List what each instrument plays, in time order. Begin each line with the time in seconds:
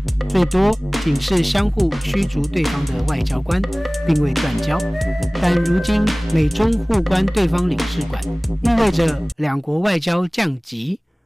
0.08 wobble bass G1, kick, closed hi-hat
0.21 cross-stick
0.30 closed hi-hat
0.42 cross-stick
0.51 closed hi-hat
0.72 wobble bass G1, closed hi-hat
0.94 snare, closed hi-hat
1.16 closed hi-hat
1.28 cross-stick
1.37 closed hi-hat
1.58 wobble bass G1, kick, closed hi-hat
1.80 kick, closed hi-hat
1.92 cross-stick, snare
2.01 closed hi-hat
2.14 cross-stick
2.23 closed hi-hat
2.44 wobble bass A1, closed hi-hat
2.65 snare, closed hi-hat
2.87 closed hi-hat
2.99 kick
3.08 closed hi-hat
3.21 kick
3.30 wobble bass A1, closed hi-hat
3.51 wobble bass A1, kick, closed hi-hat
3.64 cross-stick
3.73 ney D5, closed hi-hat
3.85 cross-stick
3.94 closed hi-hat
4.15 wobble bass A1, closed hi-hat
4.37 snare, closed hi-hat
4.58 ney D5, closed hi-hat
4.71 cross-stick
4.80 closed hi-hat
4.92 ney E5
5.01 wobble bass A1, kick, closed hi-hat
5.23 kick, closed hi-hat
5.35 cross-stick, snare
5.44 ney C5, closed hi-hat
5.57 cross-stick
5.66 closed hi-hat
5.87 wobble bass A1, closed hi-hat
6.08 snare, closed hi-hat
6.30 closed hi-hat
6.42 kick
6.51 closed hi-hat
6.64 kick
6.73 wobble bass A1, closed hi-hat
6.94 wobble bass A1, kick, closed hi-hat
7.06 cross-stick
7.15 closed hi-hat
7.28 cross-stick
7.37 closed hi-hat
7.58 wobble bass A1, closed hi-hat
7.80 snare, closed hi-hat
8.01 closed hi-hat
8.13 cross-stick
8.22 closed hi-hat
8.44 wobble bass A1, kick, closed hi-hat
8.65 kick, closed hi-hat
8.78 cross-stick, snare
8.87 closed hi-hat
8.99 cross-stick
9.08 closed hi-hat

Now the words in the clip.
最多仅是相互驱逐对方的外交官，并未断交。但如今美中互关对方领事馆，意味着两国外交降级，